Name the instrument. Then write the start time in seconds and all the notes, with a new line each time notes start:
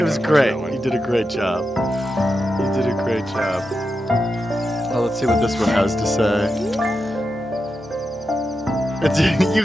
grand piano
Already playing: D2 A2 F4 G4 C5 F5
0.06 D5
0.27 C5
0.46 G4
0.69 C5
0.91 F5
1.11 C5
1.34 G4
1.56 C5
1.76 C2 E5
2.17 G2 D5
2.58 D4 G4
2.98 D5
3.35 E5 D6
3.39 G6 C7
3.71 G4
4.10 A#1 F5
4.50 D4 D5
4.91 C5
5.28 D2 F5
5.67 A2 D5
6.04 D4 C5
6.41 D5
6.79 F5 D6 A6
6.85 C7
7.15 C5
7.52 D5
7.91 C5
8.28 D4 F5
8.67 C2 E5
9.03 G2 D5
9.40 D4 A4